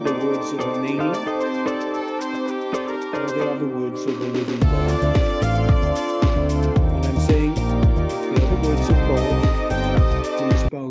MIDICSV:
0, 0, Header, 1, 8, 480
1, 0, Start_track
1, 0, Tempo, 535714
1, 295, Time_signature, 4, 2, 24, 8
1, 9576, End_track
2, 0, Start_track
2, 0, Title_t, "Violin section"
2, 0, Program_c, 0, 48
2, 0, Note_on_c, 0, 86, 75
2, 52, Note_on_c, 0, 63, 66
2, 53, Note_on_c, 0, 60, 74
2, 55, Note_on_c, 0, 81, 67
2, 3139, Note_off_c, 0, 86, 0
2, 3142, Note_off_c, 0, 63, 0
2, 3143, Note_off_c, 0, 60, 0
2, 3144, Note_off_c, 0, 81, 0
2, 4132, Note_on_c, 0, 84, 88
2, 4134, Note_on_c, 0, 74, 75
2, 4135, Note_on_c, 0, 69, 78
2, 4135, Note_on_c, 0, 77, 76
2, 6034, Note_off_c, 0, 84, 0
2, 6035, Note_off_c, 0, 74, 0
2, 6036, Note_off_c, 0, 69, 0
2, 6036, Note_off_c, 0, 77, 0
2, 6053, Note_on_c, 0, 86, 89
2, 6054, Note_on_c, 0, 63, 73
2, 6054, Note_on_c, 0, 70, 81
2, 6055, Note_on_c, 0, 79, 73
2, 7718, Note_off_c, 0, 70, 0
2, 7718, Note_off_c, 0, 79, 0
2, 7734, Note_on_c, 0, 81, 76
2, 7736, Note_on_c, 0, 72, 84
2, 9576, Note_off_c, 0, 63, 0
2, 9576, Note_off_c, 0, 72, 0
2, 9576, Note_off_c, 0, 81, 0
2, 9576, Note_off_c, 0, 86, 0
2, 9576, End_track
3, 0, Start_track
3, 0, Title_t, "Trumpet section"
3, 0, Program_c, 1, 61
3, 1014, Note_on_c, 1, 74, 96
3, 1123, Note_off_c, 1, 74, 0
3, 1255, Note_on_c, 1, 72, 100
3, 1478, Note_off_c, 1, 72, 0
3, 1497, Note_on_c, 1, 69, 89
3, 1725, Note_off_c, 1, 69, 0
3, 1735, Note_on_c, 1, 69, 90
3, 1958, Note_off_c, 1, 69, 0
3, 1977, Note_on_c, 1, 72, 92
3, 2216, Note_off_c, 1, 72, 0
3, 2217, Note_on_c, 1, 67, 90
3, 2576, Note_off_c, 1, 67, 0
3, 2576, Note_on_c, 1, 70, 91
3, 2935, Note_off_c, 1, 70, 0
3, 2935, Note_on_c, 1, 72, 81
3, 3158, Note_off_c, 1, 72, 0
3, 4139, Note_on_c, 1, 69, 93
3, 4360, Note_off_c, 1, 69, 0
3, 4374, Note_on_c, 1, 74, 107
3, 4855, Note_off_c, 1, 74, 0
3, 4855, Note_on_c, 1, 77, 108
3, 5095, Note_off_c, 1, 77, 0
3, 5096, Note_on_c, 1, 74, 108
3, 5323, Note_off_c, 1, 74, 0
3, 5334, Note_on_c, 1, 74, 95
3, 5781, Note_off_c, 1, 74, 0
3, 7988, Note_on_c, 1, 72, 97
3, 8205, Note_off_c, 1, 72, 0
3, 8219, Note_on_c, 1, 75, 106
3, 8664, Note_off_c, 1, 75, 0
3, 8695, Note_on_c, 1, 79, 110
3, 8918, Note_off_c, 1, 79, 0
3, 8931, Note_on_c, 1, 75, 106
3, 9159, Note_off_c, 1, 75, 0
3, 9170, Note_on_c, 1, 75, 94
3, 9576, Note_off_c, 1, 75, 0
3, 9576, End_track
4, 0, Start_track
4, 0, Title_t, "Clean electric guitar"
4, 0, Program_c, 2, 27
4, 47, Note_on_c, 2, 63, 86
4, 51, Note_on_c, 2, 69, 77
4, 56, Note_on_c, 2, 72, 78
4, 60, Note_on_c, 2, 74, 92
4, 435, Note_off_c, 2, 63, 0
4, 437, Note_off_c, 2, 69, 0
4, 440, Note_off_c, 2, 72, 0
4, 442, Note_off_c, 2, 74, 0
4, 526, Note_on_c, 2, 63, 105
4, 532, Note_on_c, 2, 69, 93
4, 536, Note_on_c, 2, 72, 97
4, 540, Note_on_c, 2, 74, 116
4, 710, Note_off_c, 2, 63, 0
4, 714, Note_off_c, 2, 69, 0
4, 716, Note_off_c, 2, 72, 0
4, 718, Note_off_c, 2, 74, 0
4, 886, Note_on_c, 2, 63, 84
4, 894, Note_on_c, 2, 69, 61
4, 896, Note_on_c, 2, 72, 75
4, 900, Note_on_c, 2, 77, 92
4, 1011, Note_off_c, 2, 63, 0
4, 1013, Note_off_c, 2, 69, 0
4, 1015, Note_off_c, 2, 72, 0
4, 1018, Note_off_c, 2, 77, 0
4, 1131, Note_on_c, 2, 63, 82
4, 1135, Note_on_c, 2, 69, 75
4, 1140, Note_on_c, 2, 72, 75
4, 1145, Note_on_c, 2, 75, 91
4, 1313, Note_off_c, 2, 63, 0
4, 1315, Note_off_c, 2, 69, 0
4, 1317, Note_off_c, 2, 72, 0
4, 1320, Note_off_c, 2, 75, 0
4, 1486, Note_on_c, 2, 63, 108
4, 1491, Note_on_c, 2, 69, 98
4, 1495, Note_on_c, 2, 72, 99
4, 1500, Note_on_c, 2, 74, 121
4, 1791, Note_off_c, 2, 63, 0
4, 1793, Note_off_c, 2, 69, 0
4, 1795, Note_off_c, 2, 72, 0
4, 1798, Note_off_c, 2, 74, 0
4, 2447, Note_on_c, 2, 63, 106
4, 2453, Note_on_c, 2, 69, 99
4, 2458, Note_on_c, 2, 72, 98
4, 2462, Note_on_c, 2, 74, 114
4, 2631, Note_off_c, 2, 63, 0
4, 2634, Note_off_c, 2, 69, 0
4, 2636, Note_off_c, 2, 72, 0
4, 2638, Note_off_c, 2, 74, 0
4, 2807, Note_on_c, 2, 63, 81
4, 2811, Note_on_c, 2, 69, 76
4, 2817, Note_on_c, 2, 72, 76
4, 2824, Note_on_c, 2, 74, 78
4, 2931, Note_off_c, 2, 63, 0
4, 2933, Note_off_c, 2, 69, 0
4, 2936, Note_off_c, 2, 72, 0
4, 2938, Note_off_c, 2, 74, 0
4, 3047, Note_on_c, 2, 63, 83
4, 3053, Note_on_c, 2, 69, 78
4, 3057, Note_on_c, 2, 72, 78
4, 3061, Note_on_c, 2, 74, 92
4, 3171, Note_off_c, 2, 63, 0
4, 3174, Note_off_c, 2, 69, 0
4, 3176, Note_off_c, 2, 72, 0
4, 3178, Note_off_c, 2, 74, 0
4, 9576, End_track
5, 0, Start_track
5, 0, Title_t, "Analog synth pad"
5, 0, Program_c, 3, 89
5, 48, Note_on_c, 3, 60, 72
5, 51, Note_on_c, 3, 63, 67
5, 56, Note_on_c, 3, 67, 68
5, 62, Note_on_c, 3, 72, 67
5, 66, Note_on_c, 3, 86, 82
5, 3863, Note_off_c, 3, 60, 0
5, 3864, Note_off_c, 3, 63, 0
5, 3867, Note_off_c, 3, 67, 0
5, 3870, Note_off_c, 3, 72, 0
5, 3872, Note_off_c, 3, 86, 0
5, 4126, Note_on_c, 3, 60, 101
5, 4131, Note_on_c, 3, 62, 92
5, 4137, Note_on_c, 3, 65, 92
5, 4141, Note_on_c, 3, 69, 94
5, 4144, Note_on_c, 3, 74, 112
5, 4803, Note_off_c, 3, 60, 0
5, 4805, Note_off_c, 3, 62, 0
5, 4808, Note_off_c, 3, 65, 0
5, 4810, Note_off_c, 3, 69, 0
5, 4812, Note_off_c, 3, 74, 0
5, 4849, Note_on_c, 3, 60, 83
5, 4853, Note_on_c, 3, 62, 77
5, 4859, Note_on_c, 3, 65, 76
5, 4864, Note_on_c, 3, 69, 77
5, 4866, Note_on_c, 3, 74, 93
5, 5784, Note_off_c, 3, 60, 0
5, 5785, Note_off_c, 3, 62, 0
5, 5788, Note_off_c, 3, 65, 0
5, 5791, Note_off_c, 3, 69, 0
5, 5792, Note_off_c, 3, 74, 0
5, 5814, Note_on_c, 3, 60, 98
5, 5817, Note_on_c, 3, 62, 93
5, 5818, Note_on_c, 3, 65, 91
5, 5821, Note_on_c, 3, 69, 90
5, 5824, Note_on_c, 3, 72, 107
5, 5963, Note_off_c, 3, 60, 0
5, 5964, Note_off_c, 3, 62, 0
5, 5965, Note_off_c, 3, 65, 0
5, 5967, Note_off_c, 3, 69, 0
5, 5968, Note_off_c, 3, 72, 0
5, 6771, Note_on_c, 3, 58, 83
5, 6776, Note_on_c, 3, 63, 74
5, 6780, Note_on_c, 3, 65, 76
5, 6785, Note_on_c, 3, 67, 77
5, 6789, Note_on_c, 3, 74, 89
5, 7464, Note_off_c, 3, 58, 0
5, 7467, Note_off_c, 3, 63, 0
5, 7469, Note_off_c, 3, 65, 0
5, 7471, Note_off_c, 3, 67, 0
5, 7473, Note_off_c, 3, 74, 0
5, 7493, Note_on_c, 3, 58, 78
5, 7497, Note_on_c, 3, 63, 75
5, 7498, Note_on_c, 3, 65, 73
5, 7502, Note_on_c, 3, 67, 72
5, 7503, Note_on_c, 3, 74, 91
5, 7643, Note_off_c, 3, 58, 0
5, 7645, Note_off_c, 3, 63, 0
5, 7645, Note_off_c, 3, 65, 0
5, 7647, Note_off_c, 3, 67, 0
5, 7647, Note_off_c, 3, 74, 0
5, 7723, Note_on_c, 3, 60, 99
5, 7728, Note_on_c, 3, 63, 87
5, 7731, Note_on_c, 3, 67, 90
5, 7737, Note_on_c, 3, 69, 86
5, 7740, Note_on_c, 3, 75, 104
5, 8660, Note_off_c, 3, 60, 0
5, 8663, Note_off_c, 3, 63, 0
5, 8665, Note_off_c, 3, 67, 0
5, 8667, Note_off_c, 3, 69, 0
5, 8669, Note_off_c, 3, 75, 0
5, 8685, Note_on_c, 3, 60, 82
5, 8690, Note_on_c, 3, 63, 75
5, 8695, Note_on_c, 3, 67, 77
5, 8698, Note_on_c, 3, 69, 79
5, 8704, Note_on_c, 3, 75, 92
5, 9576, Note_off_c, 3, 60, 0
5, 9576, Note_off_c, 3, 63, 0
5, 9576, Note_off_c, 3, 67, 0
5, 9576, Note_off_c, 3, 69, 0
5, 9576, Note_off_c, 3, 75, 0
5, 9576, End_track
6, 0, Start_track
6, 0, Title_t, "Picked electric bass"
6, 0, Program_c, 4, 34
6, 4134, Note_on_c, 4, 38, 95
6, 4423, Note_off_c, 4, 38, 0
6, 4493, Note_on_c, 4, 38, 85
6, 4569, Note_off_c, 4, 38, 0
6, 4850, Note_on_c, 4, 33, 95
6, 5141, Note_off_c, 4, 33, 0
6, 5215, Note_on_c, 4, 38, 84
6, 5290, Note_off_c, 4, 38, 0
6, 5695, Note_on_c, 4, 38, 92
6, 5984, Note_off_c, 4, 38, 0
6, 6055, Note_on_c, 4, 39, 96
6, 6344, Note_off_c, 4, 39, 0
6, 6414, Note_on_c, 4, 39, 86
6, 6490, Note_off_c, 4, 39, 0
6, 6776, Note_on_c, 4, 34, 94
6, 7064, Note_off_c, 4, 34, 0
6, 7132, Note_on_c, 4, 39, 87
6, 7209, Note_off_c, 4, 39, 0
6, 7617, Note_on_c, 4, 36, 89
6, 7905, Note_off_c, 4, 36, 0
6, 7973, Note_on_c, 4, 36, 101
6, 8263, Note_off_c, 4, 36, 0
6, 8336, Note_on_c, 4, 36, 85
6, 8411, Note_off_c, 4, 36, 0
6, 8695, Note_on_c, 4, 31, 96
6, 8984, Note_off_c, 4, 31, 0
6, 9056, Note_on_c, 4, 36, 84
6, 9131, Note_off_c, 4, 36, 0
6, 9538, Note_on_c, 4, 36, 93
6, 9576, Note_off_c, 4, 36, 0
6, 9576, End_track
7, 0, Start_track
7, 0, Title_t, "Muted clean electric guitar strokes"
7, 2089, Note_on_c, 9, 29, 31
7, 2179, Note_off_c, 9, 29, 0
7, 9576, End_track
8, 0, Start_track
8, 0, Title_t, "Drums"
8, 61, Note_on_c, 9, 82, 66
8, 150, Note_off_c, 9, 82, 0
8, 182, Note_on_c, 9, 82, 29
8, 272, Note_off_c, 9, 82, 0
8, 303, Note_on_c, 9, 82, 38
8, 393, Note_off_c, 9, 82, 0
8, 422, Note_on_c, 9, 82, 19
8, 512, Note_off_c, 9, 82, 0
8, 542, Note_on_c, 9, 82, 64
8, 631, Note_off_c, 9, 82, 0
8, 663, Note_on_c, 9, 82, 28
8, 752, Note_off_c, 9, 82, 0
8, 782, Note_on_c, 9, 82, 39
8, 871, Note_off_c, 9, 82, 0
8, 902, Note_on_c, 9, 82, 19
8, 991, Note_off_c, 9, 82, 0
8, 1021, Note_on_c, 9, 82, 65
8, 1110, Note_off_c, 9, 82, 0
8, 1141, Note_on_c, 9, 82, 28
8, 1230, Note_off_c, 9, 82, 0
8, 1260, Note_on_c, 9, 82, 38
8, 1349, Note_off_c, 9, 82, 0
8, 1380, Note_on_c, 9, 82, 20
8, 1470, Note_off_c, 9, 82, 0
8, 1499, Note_on_c, 9, 82, 68
8, 1589, Note_off_c, 9, 82, 0
8, 1620, Note_on_c, 9, 82, 28
8, 1709, Note_off_c, 9, 82, 0
8, 1739, Note_on_c, 9, 82, 38
8, 1828, Note_off_c, 9, 82, 0
8, 1860, Note_on_c, 9, 82, 18
8, 1949, Note_off_c, 9, 82, 0
8, 1981, Note_on_c, 9, 82, 66
8, 2070, Note_off_c, 9, 82, 0
8, 2101, Note_on_c, 9, 82, 28
8, 2191, Note_off_c, 9, 82, 0
8, 2221, Note_on_c, 9, 82, 41
8, 2310, Note_off_c, 9, 82, 0
8, 2338, Note_on_c, 9, 82, 19
8, 2428, Note_off_c, 9, 82, 0
8, 2458, Note_on_c, 9, 82, 70
8, 2548, Note_off_c, 9, 82, 0
8, 2581, Note_on_c, 9, 82, 29
8, 2670, Note_off_c, 9, 82, 0
8, 2700, Note_on_c, 9, 82, 39
8, 2789, Note_off_c, 9, 82, 0
8, 2822, Note_on_c, 9, 82, 20
8, 2911, Note_off_c, 9, 82, 0
8, 2940, Note_on_c, 9, 82, 70
8, 3029, Note_off_c, 9, 82, 0
8, 3059, Note_on_c, 9, 82, 29
8, 3149, Note_off_c, 9, 82, 0
8, 3653, Note_on_c, 9, 38, 56
8, 3742, Note_off_c, 9, 38, 0
8, 3773, Note_on_c, 9, 38, 56
8, 3862, Note_off_c, 9, 38, 0
8, 3892, Note_on_c, 9, 38, 79
8, 3982, Note_off_c, 9, 38, 0
8, 4013, Note_on_c, 9, 38, 76
8, 4103, Note_off_c, 9, 38, 0
8, 4134, Note_on_c, 9, 42, 57
8, 4134, Note_on_c, 9, 49, 103
8, 4135, Note_on_c, 9, 36, 117
8, 4138, Note_on_c, 9, 82, 45
8, 4223, Note_off_c, 9, 42, 0
8, 4223, Note_off_c, 9, 49, 0
8, 4224, Note_off_c, 9, 36, 0
8, 4228, Note_off_c, 9, 82, 0
8, 4254, Note_on_c, 9, 42, 27
8, 4343, Note_off_c, 9, 42, 0
8, 4372, Note_on_c, 9, 46, 104
8, 4377, Note_on_c, 9, 82, 77
8, 4462, Note_off_c, 9, 46, 0
8, 4467, Note_off_c, 9, 82, 0
8, 4495, Note_on_c, 9, 42, 55
8, 4500, Note_on_c, 9, 82, 33
8, 4585, Note_off_c, 9, 42, 0
8, 4589, Note_off_c, 9, 82, 0
8, 4613, Note_on_c, 9, 38, 124
8, 4614, Note_on_c, 9, 36, 116
8, 4614, Note_on_c, 9, 42, 57
8, 4619, Note_on_c, 9, 82, 45
8, 4702, Note_off_c, 9, 38, 0
8, 4704, Note_off_c, 9, 36, 0
8, 4704, Note_off_c, 9, 42, 0
8, 4709, Note_off_c, 9, 82, 0
8, 4736, Note_on_c, 9, 42, 27
8, 4825, Note_off_c, 9, 42, 0
8, 4853, Note_on_c, 9, 46, 104
8, 4858, Note_on_c, 9, 82, 79
8, 4943, Note_off_c, 9, 46, 0
8, 4947, Note_off_c, 9, 82, 0
8, 4975, Note_on_c, 9, 42, 54
8, 4979, Note_on_c, 9, 82, 32
8, 5064, Note_off_c, 9, 42, 0
8, 5069, Note_off_c, 9, 82, 0
8, 5094, Note_on_c, 9, 36, 120
8, 5094, Note_on_c, 9, 42, 54
8, 5099, Note_on_c, 9, 82, 45
8, 5184, Note_off_c, 9, 36, 0
8, 5184, Note_off_c, 9, 42, 0
8, 5189, Note_off_c, 9, 82, 0
8, 5214, Note_on_c, 9, 42, 28
8, 5219, Note_on_c, 9, 82, 32
8, 5304, Note_off_c, 9, 42, 0
8, 5308, Note_off_c, 9, 82, 0
8, 5333, Note_on_c, 9, 46, 109
8, 5338, Note_on_c, 9, 82, 81
8, 5423, Note_off_c, 9, 46, 0
8, 5428, Note_off_c, 9, 82, 0
8, 5454, Note_on_c, 9, 42, 55
8, 5459, Note_on_c, 9, 82, 34
8, 5544, Note_off_c, 9, 42, 0
8, 5548, Note_off_c, 9, 82, 0
8, 5572, Note_on_c, 9, 38, 123
8, 5574, Note_on_c, 9, 42, 54
8, 5575, Note_on_c, 9, 36, 117
8, 5579, Note_on_c, 9, 82, 45
8, 5662, Note_off_c, 9, 38, 0
8, 5664, Note_off_c, 9, 36, 0
8, 5664, Note_off_c, 9, 42, 0
8, 5669, Note_off_c, 9, 82, 0
8, 5696, Note_on_c, 9, 42, 26
8, 5786, Note_off_c, 9, 42, 0
8, 5815, Note_on_c, 9, 46, 105
8, 5819, Note_on_c, 9, 82, 77
8, 5904, Note_off_c, 9, 46, 0
8, 5909, Note_off_c, 9, 82, 0
8, 5935, Note_on_c, 9, 42, 55
8, 5940, Note_on_c, 9, 82, 34
8, 6025, Note_off_c, 9, 42, 0
8, 6029, Note_off_c, 9, 82, 0
8, 6054, Note_on_c, 9, 42, 54
8, 6055, Note_on_c, 9, 36, 123
8, 6059, Note_on_c, 9, 82, 44
8, 6144, Note_off_c, 9, 42, 0
8, 6145, Note_off_c, 9, 36, 0
8, 6148, Note_off_c, 9, 82, 0
8, 6175, Note_on_c, 9, 42, 26
8, 6265, Note_off_c, 9, 42, 0
8, 6294, Note_on_c, 9, 46, 107
8, 6299, Note_on_c, 9, 82, 74
8, 6384, Note_off_c, 9, 46, 0
8, 6389, Note_off_c, 9, 82, 0
8, 6415, Note_on_c, 9, 42, 54
8, 6420, Note_on_c, 9, 82, 33
8, 6505, Note_off_c, 9, 42, 0
8, 6509, Note_off_c, 9, 82, 0
8, 6532, Note_on_c, 9, 38, 124
8, 6534, Note_on_c, 9, 42, 54
8, 6535, Note_on_c, 9, 36, 122
8, 6538, Note_on_c, 9, 82, 44
8, 6622, Note_off_c, 9, 38, 0
8, 6623, Note_off_c, 9, 42, 0
8, 6624, Note_off_c, 9, 36, 0
8, 6628, Note_off_c, 9, 82, 0
8, 6652, Note_on_c, 9, 42, 27
8, 6742, Note_off_c, 9, 42, 0
8, 6772, Note_on_c, 9, 46, 111
8, 6777, Note_on_c, 9, 82, 75
8, 6862, Note_off_c, 9, 46, 0
8, 6866, Note_off_c, 9, 82, 0
8, 6893, Note_on_c, 9, 42, 52
8, 6898, Note_on_c, 9, 82, 32
8, 6983, Note_off_c, 9, 42, 0
8, 6988, Note_off_c, 9, 82, 0
8, 7015, Note_on_c, 9, 36, 123
8, 7015, Note_on_c, 9, 42, 53
8, 7020, Note_on_c, 9, 82, 44
8, 7104, Note_off_c, 9, 36, 0
8, 7105, Note_off_c, 9, 42, 0
8, 7109, Note_off_c, 9, 82, 0
8, 7133, Note_on_c, 9, 42, 27
8, 7138, Note_on_c, 9, 82, 31
8, 7223, Note_off_c, 9, 42, 0
8, 7227, Note_off_c, 9, 82, 0
8, 7252, Note_on_c, 9, 46, 116
8, 7257, Note_on_c, 9, 82, 77
8, 7342, Note_off_c, 9, 46, 0
8, 7347, Note_off_c, 9, 82, 0
8, 7374, Note_on_c, 9, 42, 54
8, 7378, Note_on_c, 9, 82, 32
8, 7463, Note_off_c, 9, 42, 0
8, 7468, Note_off_c, 9, 82, 0
8, 7493, Note_on_c, 9, 38, 122
8, 7494, Note_on_c, 9, 36, 121
8, 7495, Note_on_c, 9, 42, 54
8, 7500, Note_on_c, 9, 82, 43
8, 7583, Note_off_c, 9, 38, 0
8, 7584, Note_off_c, 9, 36, 0
8, 7584, Note_off_c, 9, 42, 0
8, 7589, Note_off_c, 9, 82, 0
8, 7614, Note_on_c, 9, 42, 26
8, 7704, Note_off_c, 9, 42, 0
8, 7736, Note_on_c, 9, 46, 113
8, 7741, Note_on_c, 9, 82, 76
8, 7825, Note_off_c, 9, 46, 0
8, 7830, Note_off_c, 9, 82, 0
8, 7857, Note_on_c, 9, 42, 54
8, 7861, Note_on_c, 9, 82, 32
8, 7946, Note_off_c, 9, 42, 0
8, 7951, Note_off_c, 9, 82, 0
8, 7974, Note_on_c, 9, 36, 123
8, 7976, Note_on_c, 9, 42, 53
8, 7980, Note_on_c, 9, 82, 43
8, 8063, Note_off_c, 9, 36, 0
8, 8065, Note_off_c, 9, 42, 0
8, 8070, Note_off_c, 9, 82, 0
8, 8095, Note_on_c, 9, 42, 26
8, 8184, Note_off_c, 9, 42, 0
8, 8215, Note_on_c, 9, 46, 111
8, 8219, Note_on_c, 9, 82, 76
8, 8304, Note_off_c, 9, 46, 0
8, 8309, Note_off_c, 9, 82, 0
8, 8334, Note_on_c, 9, 42, 52
8, 8339, Note_on_c, 9, 82, 32
8, 8424, Note_off_c, 9, 42, 0
8, 8428, Note_off_c, 9, 82, 0
8, 8452, Note_on_c, 9, 38, 126
8, 8454, Note_on_c, 9, 36, 122
8, 8454, Note_on_c, 9, 42, 52
8, 8458, Note_on_c, 9, 82, 43
8, 8541, Note_off_c, 9, 38, 0
8, 8543, Note_off_c, 9, 42, 0
8, 8544, Note_off_c, 9, 36, 0
8, 8548, Note_off_c, 9, 82, 0
8, 8576, Note_on_c, 9, 42, 26
8, 8666, Note_off_c, 9, 42, 0
8, 8693, Note_on_c, 9, 46, 110
8, 8698, Note_on_c, 9, 82, 77
8, 8783, Note_off_c, 9, 46, 0
8, 8788, Note_off_c, 9, 82, 0
8, 8814, Note_on_c, 9, 42, 51
8, 8819, Note_on_c, 9, 82, 31
8, 8904, Note_off_c, 9, 42, 0
8, 8908, Note_off_c, 9, 82, 0
8, 8934, Note_on_c, 9, 36, 126
8, 8935, Note_on_c, 9, 42, 51
8, 8939, Note_on_c, 9, 82, 42
8, 9023, Note_off_c, 9, 36, 0
8, 9024, Note_off_c, 9, 42, 0
8, 9029, Note_off_c, 9, 82, 0
8, 9054, Note_on_c, 9, 42, 25
8, 9058, Note_on_c, 9, 82, 31
8, 9143, Note_off_c, 9, 42, 0
8, 9148, Note_off_c, 9, 82, 0
8, 9173, Note_on_c, 9, 46, 116
8, 9178, Note_on_c, 9, 82, 78
8, 9263, Note_off_c, 9, 46, 0
8, 9267, Note_off_c, 9, 82, 0
8, 9296, Note_on_c, 9, 42, 52
8, 9300, Note_on_c, 9, 82, 32
8, 9385, Note_off_c, 9, 42, 0
8, 9390, Note_off_c, 9, 82, 0
8, 9414, Note_on_c, 9, 36, 126
8, 9414, Note_on_c, 9, 38, 125
8, 9416, Note_on_c, 9, 42, 50
8, 9420, Note_on_c, 9, 82, 44
8, 9503, Note_off_c, 9, 36, 0
8, 9503, Note_off_c, 9, 38, 0
8, 9505, Note_off_c, 9, 42, 0
8, 9510, Note_off_c, 9, 82, 0
8, 9534, Note_on_c, 9, 42, 25
8, 9576, Note_off_c, 9, 42, 0
8, 9576, End_track
0, 0, End_of_file